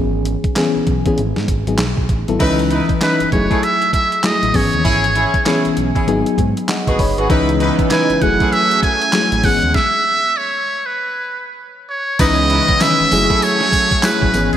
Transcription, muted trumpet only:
3.02 B4
3.32 C#5
3.63 E5
3.94 E5
4.25 D#5
4.56 C#5
7.91 G#5
8.22 F#5
8.53 E5
8.83 G#5
9.45 F#5
9.75 E5
10.37 C#5
10.86 B4
11.90 C#5
12.20 D#5
12.82 E5
13.43 C#5
14.04 B4
14.53 G#4

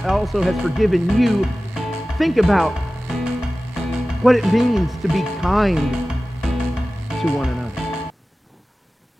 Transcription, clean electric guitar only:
0.43 B3 E4 G#4
1.09 B3 E4 G#4
1.76 C#4 E4 A4
2.43 C#4 E4 A4
3.09 B3 E4 G#4
3.76 B3 E4 G#4
4.43 C#4 E4 A4
5.10 C#4 E4 A4
5.76 B3 E4 G#4
6.43 B3 E4 G#4
7.11 C#4 E4 A4
7.77 C#4 E4 A4

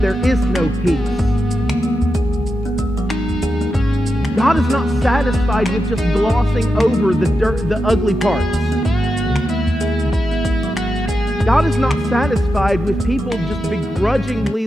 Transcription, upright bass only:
Already playing: G#1
1.19 G#1
1.70 D#2
2.47 G#1
3.43 D#2
3.74 G#1
4.25 D#2
5.02 G#1
6.30 G#1
6.80 D#2
7.57 G#1
8.53 D#2
8.85 G#1
9.36 D#2
10.13 G#1
11.40 G#1
11.91 D#2
12.68 G#1
13.64 D#2
13.96 G#1
14.46 D#2

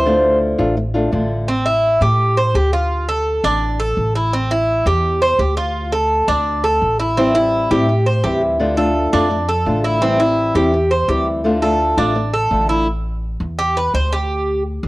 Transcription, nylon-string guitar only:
0.05 D3 A3 D4 F4
0.58 A3 D4 F4
0.77 muted nylon-string guitar stroke
0.94 A3 D4 F4
1.12 D3 A3 D4 F4
7.17 E3 G3 C4 E4
7.35 G3 C4 E4
7.71 G3 C4 E4
7.89 muted nylon-string guitar stroke
8.24 E3 G3 C4 E4
8.60 D3 A3 D4 F4
8.77 A3 D4 F4
9.13 A3 D4 F4
9.30 muted nylon-string guitar stroke
9.65 D3 A3 D4 F4
10.01 E3 G3 C4 E4
10.20 G3 C4 E4
10.55 G3 C4 E4
10.73 muted nylon-string guitar stroke
11.08 E3 G3 C4 E4
11.44 D3 A3 D4 F4
11.62 A3 D4 F4
11.98 A3 D4 F4
12.15 muted nylon-string guitar stroke
12.50 D3 A3 D4 F4

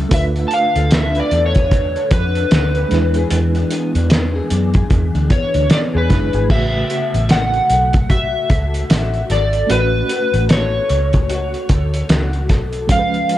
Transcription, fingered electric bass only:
0.11 D2
0.76 D2
1.32 E2
2.11 F2
2.52 D2
2.92 E2
3.31 E2
3.95 E2
4.51 F#2
4.91 E2
5.15 D2
5.55 D2
5.95 E2
6.10 F#1
6.34 G#1
6.50 A1
7.14 A1
7.70 B1
8.50 C#2
8.90 A1
9.30 G#1
9.70 A1
10.34 A1
10.90 C#2
11.70 D2
12.10 C#2
12.50 B1
12.89 C#2

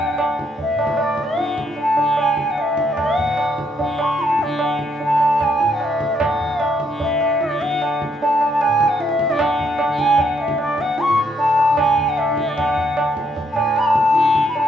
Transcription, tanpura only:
Already playing: D2 A2 D3
0.12 D2
0.73 A2
1.33 D3
1.95 D3
2.57 D2
3.17 A2
3.78 D3
4.40 D3
5.02 D2
5.63 A2
6.21 A2
6.83 D3
7.43 D3
8.04 D2
8.66 A2
9.26 D3
9.87 D3
10.47 D2
11.09 A2
11.70 D3
12.31 D3
12.90 D2
13.52 A2
14.11 D3

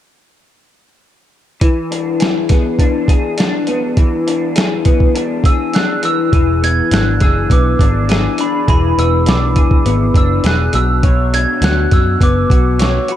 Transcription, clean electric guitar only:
1.61 E3
1.91 D4
2.20 G#4
2.49 B3
2.79 D4
3.09 G#4
3.38 D4
3.68 B3
3.97 E3
4.27 D4
4.56 G#4
4.86 B3
5.15 D4
5.45 G#4
5.73 D4
6.03 E3
6.32 E3 G#4
6.62 B3
6.92 D4
7.21 G#4
7.50 B3
7.80 D4
8.09 G#4
8.39 D4
8.68 E3 G#4
8.98 B3
9.27 D4
9.56 G#4
9.86 B3
10.15 D4
10.45 G#4
10.74 B2
11.03 B2 C#5
11.33 D4
11.62 F#4
12.21 B3
12.50 F#4
12.79 C#5
13.09 F#4

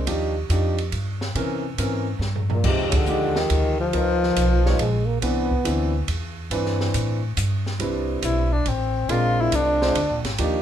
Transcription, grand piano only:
0.07 F3 D4 D#4 G4
0.50 F3 D4 D#4 G4
1.36 E3 C4 C#4 A#4
1.79 E3 C4 C#4 A#4
2.64 F3 G#3 D#4 G4
3.07 F3 G#3 D#4 G4
3.93 F3 B3 D#4 A#4
4.66 F3 B3 D#4 C#5
5.22 E3 C4 D4 B4
5.64 E3 C4 D4 E4
6.51 E3 C4 D4 B4
7.80 G3 C4 D4 E4 B4
9.09 G#3 C4 D4 F4 A#4
9.81 G#3 C4 D4 F4 C5
10.38 F3 A#3 D4 D#4 G4

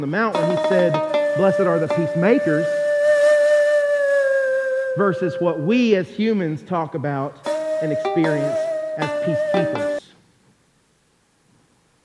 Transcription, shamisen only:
0.35 D#4
0.43 D#4
0.50 D#4
0.57 D#4
0.64 D#4
0.71 D#4
0.79 D#4
0.94 D#4
1.14 D4
1.90 D4
7.46 D#4
7.78 D4
8.05 G4
8.24 D#4
9.02 D4
9.54 D#4 G4
9.75 D4

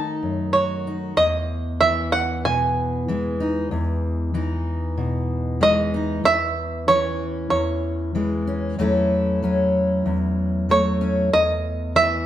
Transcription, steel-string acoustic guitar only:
Already playing: D#3 A3 D#4 F#4
0.23 F#2
0.55 F#4
0.87 D#4
1.17 E2
1.81 E3
2.45 B2
3.08 E3 G#3
3.40 D#4
3.71 E2
4.34 E3 D#4
4.97 B2
5.61 E3 G#3
5.94 D#4
6.24 E2
6.89 E3 C#4
7.51 E2
8.15 E3 G#3
8.47 C#4
8.78 E2 F#3 A3 C#4 E4
9.43 F#3 C#4
10.06 E2
10.69 F#3 A3
11.01 C#4
11.33 E2
11.96 E3

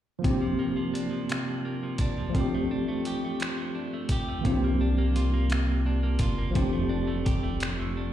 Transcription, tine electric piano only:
0.19 F3 A#3
0.24 C4 D4
0.30 G4
2.30 F3 A3
2.35 C4 D4
2.40 G4
4.41 E3 A#3
4.46 F3 C4 D4
4.52 G4
6.51 F3 A3
6.57 C4 D4
6.62 G4

